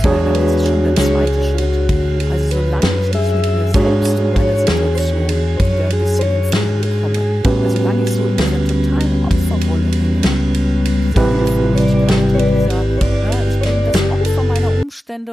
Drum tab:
RD |xxxxxxxxxxxx|xxxxxxxxxxxx|xxxxxxxxxxxx|xxxxxxxxxxxx|
SD |---o-----o--|---o-----o--|---o-----o--|---o----oo--|
BD |o-----o-----|o-o---o-----|o-----o-----|o-----o-----|